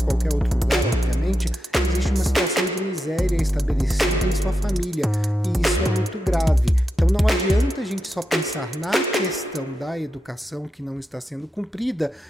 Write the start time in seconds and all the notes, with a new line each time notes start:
0.10 A#1, closed hi-hat
0.20 closed hi-hat
0.31 closed hi-hat
0.41 A#1
0.51 A#1, closed hi-hat
0.62 A#1, closed hi-hat
0.72 snare, clap, closed hi-hat
0.82 A#2, closed hi-hat
0.92 A#1, closed hi-hat
1.03 closed hi-hat
1.13 closed hi-hat
1.33 closed hi-hat
1.40 closed hi-hat
1.47 closed hi-hat
1.54 closed hi-hat
1.64 closed hi-hat
1.75 C2, snare, clap, closed hi-hat
1.85 closed hi-hat
1.95 closed hi-hat
2.05 C2
2.16 open hi-hat
2.26 C2, closed hi-hat
2.36 snare, clap, closed hi-hat
2.47 closed hi-hat
2.57 snare, clap, closed hi-hat
2.67 closed hi-hat
2.77 closed hi-hat
2.98 closed hi-hat
3.19 G1, closed hi-hat
3.29 closed hi-hat
3.39 G1, closed hi-hat
3.49 closed hi-hat
3.60 closed hi-hat
3.70 G1
3.80 G1, closed hi-hat
3.90 G1, closed hi-hat
4.01 snare, clap, closed hi-hat
4.11 closed hi-hat
4.21 G1, closed hi-hat
4.32 closed hi-hat
4.42 closed hi-hat
4.62 closed hi-hat
4.69 closed hi-hat
4.76 closed hi-hat
4.83 closed hi-hat
4.93 closed hi-hat
5.03 G#2, closed hi-hat
5.14 closed hi-hat
5.24 closed hi-hat
5.44 closed hi-hat
5.55 G#1, closed hi-hat
5.65 snare, clap, closed hi-hat
5.75 D#2, closed hi-hat
5.86 G#2, closed hi-hat
5.96 closed hi-hat
6.06 closed hi-hat
6.27 G#1, closed hi-hat
6.33 closed hi-hat
6.40 closed hi-hat
6.47 kick, closed hi-hat
6.57 closed hi-hat
6.68 kick, closed hi-hat
6.78 closed hi-hat
6.88 closed hi-hat
6.99 kick
7.09 closed hi-hat
7.19 kick, closed hi-hat
7.29 snare, clap, closed hi-hat
7.40 closed hi-hat
7.50 kick, closed hi-hat
7.60 closed hi-hat
7.70 closed hi-hat
7.91 closed hi-hat
7.98 closed hi-hat
8.05 closed hi-hat
8.12 closed hi-hat
8.22 closed hi-hat
8.32 snare, clap, closed hi-hat
8.42 closed hi-hat
8.53 closed hi-hat
8.73 closed hi-hat
8.83 closed hi-hat
8.94 snare, clap, closed hi-hat
9.04 closed hi-hat
9.14 snare, clap, closed hi-hat
9.25 closed hi-hat
9.35 closed hi-hat
9.55 closed hi-hat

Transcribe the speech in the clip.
qualquer outro lugar, obviamente, existe uma situação de miséria estabelecida em sua família, e isso é muito grave. Então não adianta a gente só pensar na questão da educação que não está sendo cumprida